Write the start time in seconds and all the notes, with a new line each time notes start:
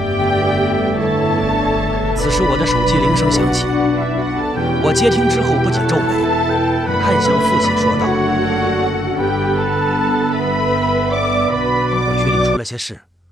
Already playing: G1 G2 A3 B3 D4 G4 A4 D5 E5 G5
0.18 D3
0.59 D4
0.98 E4 A4 C#5 A5
1.38 D4 D5
1.78 D4 A4
2.18 B1 B2 B3 D4 B4 D5 B5
2.57 F#3 D4
2.98 D4 E4
3.37 D4 F#4 B4 F#5
3.77 D5
3.97 E4 E5
4.16 F#4 B4 F#5
4.36 A4 A5
4.55 E1 E2 C#4 E4 G4 B4 G5
4.95 B2 B3
5.34 E4
5.73 A4 B4 C#5 F#5 A5
6.11 B4 E5
6.49 B4 G5
6.86 F#1 F#2 D3 A3 D4 B4 F#5 B5
7.24 F#3 C#4 E5
7.63 B3 A4 D5
8.01 A3 D4 F#4 A4 C#5 F#5
8.41 D4 A5
8.79 C#4 A4
9.18 G1 G2 B3 G4 B4 G5
9.57 D3 A4 A5
9.95 G4
10.33 B4 E5 B5
10.74 G5
11.12 B4 D5 D6
11.50 B1 B2 D4 F#4 B4 D5 B5
11.91 F#3 D5 D6
12.32 F#4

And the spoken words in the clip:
此时，我的手机铃声响起，我接听之后不禁皱眉，看向父亲说道：“我局里出了些事，